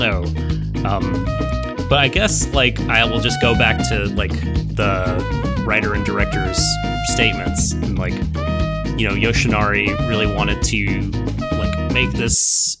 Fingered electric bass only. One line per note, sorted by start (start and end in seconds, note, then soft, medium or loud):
0.13 0.48 D#2 medium
0.51 0.97 G#1 medium
1.00 1.36 G#1 medium
1.39 1.62 B1 loud
1.77 2.01 F1 medium
2.16 2.39 G#1 medium
2.54 3.00 G#1 medium
3.03 3.27 G#1 medium
3.42 3.77 D#2 loud
3.80 4.03 B1 medium
4.18 4.53 D#2 medium
4.56 5.02 G#1 loud
5.05 5.41 G#1 medium
5.45 5.68 B1 medium
5.82 6.06 F1 medium
6.20 6.43 G#1 medium
6.58 7.05 G#1 loud
7.09 7.32 G#1 medium
7.46 7.82 D#2 medium
7.85 8.08 B1 medium
8.22 8.57 D#2 medium
8.60 9.07 G#1 loud
9.11 9.46 G#1 medium
9.49 9.73 B1 loud
9.85 10.09 F1 medium
10.25 10.48 G#1 medium
10.62 11.09 G#1 loud
11.13 11.37 G#1 medium
11.51 11.87 D#2 medium
11.90 12.14 B1 medium
12.27 12.34 D#2 medium